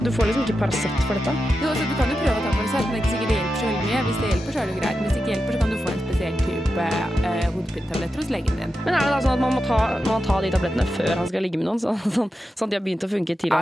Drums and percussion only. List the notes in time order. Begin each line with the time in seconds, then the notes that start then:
0.21 kick, ride
0.47 ride
0.72 snare, ride
0.98 kick, ride
1.12 snare
1.24 ride
1.50 kick, ride
1.75 snare, ride
2.01 kick, ride
2.27 kick, ride
2.53 kick, ride
2.79 snare, ride
3.04 kick, ride
3.29 kick, ride
3.56 ride
3.82 snare
3.94 high tom
4.06 mid tom
4.19 floor tom
4.31 kick, crash
4.57 ride
4.83 snare, ride
5.10 kick, ride
5.34 ride
5.61 kick, ride
5.87 snare, ride
6.13 kick, ride
6.39 kick, ride
6.65 kick, ride
6.91 snare, ride
7.17 kick, ride
7.31 snare
7.41 kick, ride
7.68 ride
7.94 snare, ride
8.21 ride
8.47 kick, ride
8.74 ride
9.00 snare, ride
9.26 kick, ride
9.40 snare
9.51 ride
9.77 kick, ride
10.05 snare, ride
10.29 kick, ride
10.55 kick, ride
10.81 kick, ride
11.07 snare, ride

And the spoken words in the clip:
Du får liksom ikke Paracet for dette? Jo, altså Du kan jo prøve å ta Paracet, men det er ikke sikkert det hjelper så veldig mye. Hvis det hjelper, så er det jo greit. Men hvis det ikke hjelper, så kan du få en spesiell type eh, hodepinetabletter hos legen din. Men er det da sånn at man må ta, man ta de tablettene før han skal ligge med noen, sånn, sånn, sånn at de har begynt å funke til Ja,